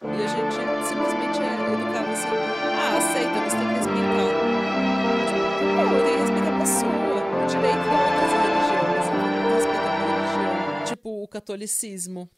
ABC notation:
X:1
M:4/4
L:1/8
Q:1/4=67
K:Dm
V:1 name="Violin section"
d4 g3 f | e6- e z | a4 g3 f |]
V:2 name="Violin section"
[DA] [Fd] [DA] [Fd] [DA] [Fd] [DA] [Fd] | [GB] [EG] [GB] [EG] [GB] [EG] [GB] [EG] | [FA]4 [EB]4 |]
V:3 name="Grand piano"
(3D,, A D (3E D A,, (3D A D (3E D A,, | (3G,, B B, (3C B, G, (3G,, B B, (3C B, G, | (3F,, A D (3E D F, (3G,, B D (3E D D, |]
V:4 name="Viola section" clef=bass
[F,D] [A,F] [F,D] [A,F] [F,D] [A,F] [F,D] [A,F] | [G,B,] [E,G,] [G,B,] [E,G,] [G,B,] [E,G,] [G,B,] [E,G,] | [D,D]4 [E,D]4 |]
V:5 name="Cello section" clef=bass
D,,2 D,,2 D,,2 D,,2 | G,,2 G,,2 G,,2 G,,2 | F,,4 G,,4 |]
V:6 name="Double bass section" clef=bass
D,,2 z6 | G,,,2 z6 | F,,,2 z2 G,,,2 z2 |]